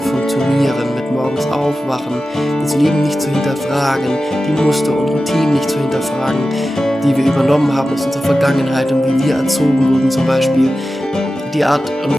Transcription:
steel-string acoustic guitar
0.02 C#4 E4 A4
0.06 A3
0.13 A3 C#4 E4 A4
0.39 A2 E3 A3 C#4 E4 A4
0.64 D3 A3 D4 E4 A4
1.24 D4 E4 A4
1.36 D3 A3 D4 E4 A4
1.49 D4 E4 A4
1.61 A3 D4 E4 A4
1.98 D4 E4 A4
2.09 A3 D4 E4 A4
2.34 D3 A3 D4 E4 A4
2.71 D4 E4 A4
2.84 G3 B3 D4 G4 A4
3.21 D4 G4 A4
3.33 G3 B3 D4 G4 A4
3.45 D4 G4 A4
3.58 B3 D4 G4 A4
3.70 G4 A4
3.74 D4
3.94 D4 G4 A4
4.06 B3 D4 G4 A4
4.30 G3 B3 D4 G4 A4
4.56 D3 F#3 A3 D4 E4 A4
5.15 A3 D4 E4 A4
5.27 D3 F#3 A3 D4 E4 A4
5.52 A3 D4 E4 A4
5.65 A3 D4 E4 A4
5.91 A3 D4 E4 A4
6.01 A3 D4 E4 A4
6.27 D3 F#3 A3 D4 E4 A4
6.63 A3 D4 E4 A4
6.75 A2 E3 A3 C#4 E4 C#5
7.13 A3 C#4 E4 C#5
7.25 A2 E3 A3 C#4 E4 C#5
7.49 A3 C#4 E4 C#5
7.61 A3 C#4 E4 C#5
7.86 A3 C#4 E4 C#5
7.98 A3 C#4 E4 C#5
8.23 A2 E3 A3 C#4 E4 C#5
8.46 C3 E3 G3 C4 E4 C5
9.08 G3 C4 E4 C5
9.20 C3 E3 G3 C4 E4 C5
9.31 G3 C4 E4 C5
9.44 G3 C4 E4
9.48 C5
9.56 G3 C4 E4 C5
9.81 G3 C4 E4 C5
9.93 G3 C4 E4 C5
10.17 C3 E3 G3 C4 E4 C5
10.53 G3 C4 E4 C5
10.64 G3 B3 D4 G4 A4
11.00 D4 G4 A4
11.13 G3 B3 D4 G4 A4
11.25 D4 G4 A4
11.35 B3 D4 G4 A4
11.73 D4 G4 A4
11.84 B3 D4 G4 A4
12.09 G3 B3 D4 G4 A4

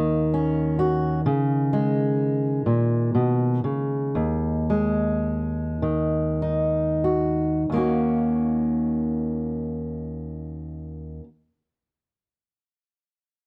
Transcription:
steel-string acoustic guitar
Already playing: D#2 D#3 A#3
0.34 C#4
0.79 F#4
1.26 C#3
1.73 G#3
2.66 A#2
3.15 B2
3.64 C#3
4.15 D#2
4.70 G#3
5.82 D#3
6.42 D#4
7.04 F#4
7.70 D#2 D#3 A#3
7.75 C#4 F#4

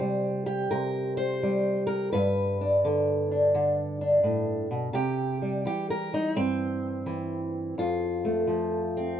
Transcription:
steel-string acoustic guitar
Already playing: C3 G4 C5
0.00 G3
0.46 G4
0.71 C3 A#4
1.17 C5
1.43 G3
1.87 A#4
2.12 G2 B4
2.61 D4
2.85 D3
3.31 D4
3.55 D3
4.01 D4
4.24 A2
4.71 B2
4.93 C3 G4
5.42 G3
5.65 E3 G4
5.90 A#4
6.13 G3 D#4
6.36 G2 C4
7.06 E3
7.78 F2 F4
8.25 A3
8.47 F3
8.97 C4

